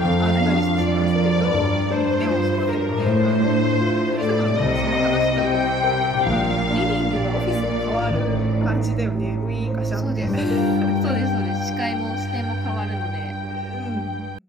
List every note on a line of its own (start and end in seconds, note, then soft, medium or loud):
0.00 1.49 F2 soft
0.00 0.69 F2 soft
0.00 1.51 F2 soft
0.00 1.41 D4 soft
0.00 1.45 F4 soft
0.00 1.50 A#4 soft
0.00 0.76 F5 medium
0.41 1.01 D4 soft
0.78 1.46 F2 soft
0.78 1.40 F4 soft
0.78 1.92 D5 medium
1.15 1.54 A#4 soft
1.37 2.99 G2 soft
1.42 2.91 D4 soft
1.46 2.96 F4 soft
1.51 3.01 G2 soft
1.51 3.06 A#4 soft
1.56 2.22 G2 soft
1.91 2.52 D4 soft
1.91 2.67 C5 medium
2.30 2.97 G2 soft
2.30 2.90 F4 soft
2.68 3.06 A#4 soft
2.89 4.56 A2 soft
2.89 4.58 D4 soft
2.97 4.60 F4 soft
3.02 4.62 A4 soft
3.02 4.20 C5 medium
3.06 3.72 A2 soft
3.06 4.57 A2 soft
3.44 4.05 D4 soft
3.81 4.51 A2 soft
3.81 4.44 F4 soft
4.19 4.60 A4 soft
4.19 4.59 D5 medium
4.43 6.21 C3 soft
4.47 6.23 C4 soft
4.52 6.17 G4 soft
4.56 6.22 C2 soft
4.56 6.21 A#4 soft
4.56 5.42 D#5 medium
4.61 5.33 C3 medium
5.00 5.66 C4 soft
5.41 6.16 C3 soft
5.41 6.09 G4 soft
5.41 6.25 G5 medium
5.83 6.26 A#4 soft
6.09 8.05 A#2 soft
6.14 8.07 D4 soft
6.18 7.99 G4 soft
6.23 8.05 A#1 soft
6.23 7.03 A#2 soft
6.23 8.11 A#4 soft
6.23 7.14 F5 medium
6.70 7.42 D4 soft
7.14 7.97 A#2 soft
7.14 7.90 G4 soft
7.14 8.60 D5 medium
7.63 8.10 A#4 soft
7.91 10.17 A2 soft
7.97 10.19 D#4 soft
8.01 11.91 G4 soft
8.05 10.24 C5 soft
8.10 10.18 A1 soft
8.10 9.00 A2 soft
8.62 9.45 D#4 soft
9.12 10.09 A2 soft
9.12 10.01 G4 soft
9.67 10.22 C5 soft
10.21 14.38 G2 soft
10.21 14.38 G5 soft
10.28 14.38 G3 soft
10.35 14.38 D4 soft
10.42 14.38 F4 soft
10.49 14.38 A#4 soft
10.56 14.38 F5 soft